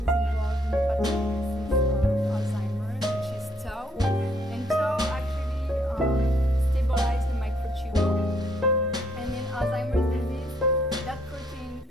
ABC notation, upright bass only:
X:1
M:4/4
L:1/8
Q:"Swing" 1/4=61
K:Dblyd
V:1 name="Upright bass" clef=bass
D,,3 C,, A,,3 z | G,,2 D,,2 C,,4 | F,,2- (3F,, A,, =A,, =D,,4 |]